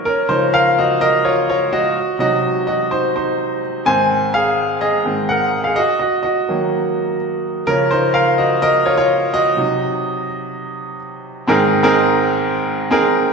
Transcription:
<<
  \new Staff \with { instrumentName = "Grand piano" } { \time 4/4 \key aes \mixolydian \tempo 4 = 126 <des' bes'>8 <ees' c''>8 <bes' f''>8 <ges' ees''>8 <bes' ees''>8 <f' des''>8 <f' des''>8 <ges' ees''>8~ | <ges' ees''>8 <ges' ees''>4 <ges' ees''>8 <ees' c''>8 <ees' c''>4 r8 | <c'' aes''>4 <aes' f''>4 <aes' ees''>4 <bes' ges''>8. <aes' f''>16 | <ges' ees''>8 <ges' ees''>8 <ges' ees''>2 r4 |
bes'8 <ees' c''>8 <bes' f''>8 <ges' ees''>8 <bes' ees''>8 <f' des''>16 <f' des''>8. <ges' ees''>8~ | <ges' ees''>2. r4 | <c' ees' aes' bes'>8 r16 <c' ees' aes' bes'>4. r8. <c' ees' aes' bes'>8. r16 | }
  \new Staff \with { instrumentName = "Grand piano" } { \clef bass \time 4/4 \key aes \mixolydian r8 <des f des'>4. r2 | r8 <c ges ees'>4. r2 | <aes, ees c'>2~ <aes, ees c'>8 <aes, ees c'>8 r4 | r4. <ees ges bes>2~ <ees ges bes>8 |
<des f des'>8 r2. r8 | <c ges ees'>4. r2 r8 | <aes, ees>1 | }
>>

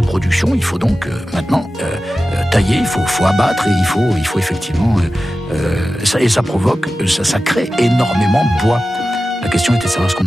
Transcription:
<<
  \new Staff \with { instrumentName = "Violin" } { \time 6/8 \key dis \minor \tempo 4. = 47 r2 cis''8 eis''8 | fis''2~ fis''8 r8 | r2. | eis''8 gis''8 fis''4 eis''8 dis''8 | }
  \new Staff \with { instrumentName = "Clean electric guitar" } { \time 6/8 \key dis \minor <eis, ais'>8 gis'8 cis'8 gis'8 ais'8 gis'8 | <fis ais'>4 dis'4 ais'8 eis'8 | <fis ais'>8 dis'8 dis'16 eis'16 dis8 ais'8 dis'8 | fis8 eis'8 ais'8 ais8 eis'8 ais'8 | }
  \new Staff \with { instrumentName = "Fingered electric bass" } { \clef bass \time 6/8 \key dis \minor eis,,2~ eis,,8 eis,,8 | fis,,2~ fis,,8 eis,,8 | fis,,2. | r2. | }
  \new DrumStaff \with { instrumentName = "Drums" } \drummode { \time 6/8 <hh bd>8 hh8 <hh bd>8 <hh sn>8 hh8 hh8 | <bd sn>16 sn8 sn16 sn8 sn16 sn8 sn16 sn16 sn16 | <cymc bd>8 hh8 hh8 sn16 sn16 sn16 sn16 sn16 sn16 | r4. r4. | }
>>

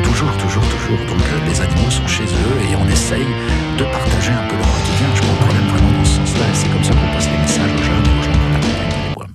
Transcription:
<<
  \new Staff \with { instrumentName = "Distorted electric guitar" } { \clef bass \time 4/4 \key g \minor \tempo 4 = 105 <g, g>4 <bes, bes>4 <ees ees'>8 <c c'>4 <f f'>8 | <g, g>4 <bes, bes>4 <ees ees'>8 <c c'>8 <a, a>4 | <g, d g>4. <g, d g>4. <g, d g>4 | <d a d'>4. <d a d'>4. <d a d'>4 | }
  \new Staff \with { instrumentName = "Picked electric bass" } { \clef bass \time 4/4 \key g \minor g,,4 bes,,4 ees,8 c,4 f,8 | g,,4 bes,,4 ees,8 c,8 a,,4 | g,,8 g,,8 g,,4 g,,8 g,,8 g,,8 g,,8 | d,4 d8 c,8 d,8 d,8 fis,,4 | }
  \new DrumStaff \with { instrumentName = "Drums" } \drummode { \time 4/4 <cymc bd sn>4 <cymc bd sn>4 <cymc bd sn>4 <cymc bd sn>4 | <cymc bd sn>4 <cymc bd sn>4 <cymc bd sn>4 <cymc bd sn>4 | <cymc bd>8 cymr8 <cymr sn>8 cymr8 <bd cymr>8 <bd cymr>8 <cymr sn>8 cymr8 | <bd cymr>8 cymr8 <cymr sn>8 cymr8 <bd cymr>8 <bd cymr>8 <cymr sn>8 cymr8 | }
>>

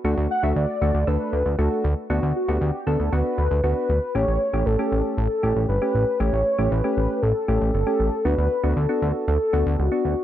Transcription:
<<
  \new Staff \with { instrumentName = "Soft synth lead" } { \time 4/4 \key a \mixolydian \tempo 4 = 117 r8 fis''16 e''16 d''4 b'4 a'8. r16 | r8 fis'16 g'8. a'8 b'4 b'4 | cis''4 a'4 a'4 b'4 | cis''4 b'4 a'4 a'4 |
b'4 a'4 a'4 fis'4 | }
  \new Staff \with { instrumentName = "Synth keys" } { \time 4/4 \key a \mixolydian <a d' fis'>8 r16 <a d' fis'>8 r16 <a d' fis'>16 r16 <a d' a'>8 r8 <a d' fis'>8 r8 | <b d' fis'>8 r16 <b d' fis'>8 r16 <b d' a'>16 r16 <b d' fis'>8 r8 <b d' fis'>8 r8 | <a cis' g'>8 r16 <a cis' g'>16 r16 <a cis' g'>8. r8 <a cis' g'>8 r16 <a cis' g'>8 r16 | <a cis' g'>8 r16 <a cis' g'>16 r16 <a cis' g'>8. r8 <a cis' g'>8 r16 <a cis' g'>8 r16 |
<b d' fis'>8 r16 <b d' fis'>16 r16 <b d' fis'>8. r8 <b d' fis'>8 r16 <b d' fis'>8 r16 | }
  \new Staff \with { instrumentName = "Analog synth bass" } { \clef bass \time 4/4 \key a \mixolydian d,16 d,16 r16 d,16 d,16 r16 d,16 d,16 d,16 r16 d,16 d,16 d,16 r16 d,16 r16 | d,16 d,16 r16 d,16 d,16 r16 d,16 d,16 d,16 r16 d,16 d,16 d,16 r16 d,16 r16 | a,,16 a,,16 r16 a,,16 a,,16 r16 a,,16 r16 a,,16 r16 a,,16 a,,16 g,,16 r16 a,,16 r16 | a,,16 a,,16 r16 a,,16 a,,16 r16 a,,16 r16 a,,16 r16 a,,16 a,,16 g,,16 r16 a,,16 r16 |
d,16 d,16 r16 d,16 d,16 r16 d,16 r16 d,16 r16 d,16 d,16 cis,16 r16 d,16 r16 | }
>>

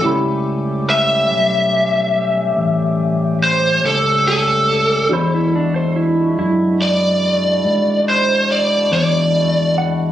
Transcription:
<<
  \new Staff \with { instrumentName = "Lead electric guitar" } { \time 12/8 \key a \mixolydian \tempo 4. = 47 r4 e''2. c''8 a'8 a'4 | r2 d''4. c''8 d''8 d''4 r8 | }
  \new Staff \with { instrumentName = "Upright piano" } { \time 12/8 \key a \mixolydian <cis' e' g' b''>1. | <d' fis' gis' b''>1. | }
  \new Staff \with { instrumentName = "Electric slide guitar" } { \time 12/8 \key a \mixolydian r1. | c''16 e'16 d'16 c''16 e'8 e'8 r2. r8 fis''8 | }
  \new Staff \with { instrumentName = "Tonewheel organ" } { \time 12/8 \key a \mixolydian <g a cis' g'>1. | <gis d' e' fis'>1. | }
  \new Staff \with { instrumentName = "Fingered electric bass" } { \clef bass \time 12/8 \key a \mixolydian cis,4. b,,4. a,,4. cis,4. | e,4. fis,4. gis,4. e,4. | }
>>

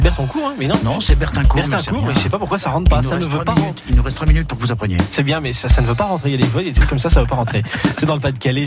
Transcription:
\new DrumStaff \with { instrumentName = "Drums" } \drummode { \time 4/4 \tempo 4 = 84 <cymc bd>8 hh8 <hh sn tamb>8 <hh bd sn>8 <hh bd>8 hh8 <hh sn tamb>8 hh8 | <hh bd>8 hh8 <hh sn tamb>8 <hh bd>16 sn16 <hh bd>8 hh8 <hh sn tamb>8 hh8 | <cymc bd>8 hh8 <hh sn tamb>8 <hh bd>8 <hh bd>8 hh8 <hh sn tamb>8 hh8 | }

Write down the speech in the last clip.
Bertoncourt, hein, mais non? Non, c'est mais Bertincourt, rien. mais je sais pas pourquoi ça rentre pas. Ça ne veut pas minutes. Il nous reste trois minutes pour que vous appreniez. C'est bien, mais ça, ça ne veut pas rentrer. Il y a des fois, des trucs comme ça, ça ne veut pas rentrer. C'est dans le Pas-de-Calais,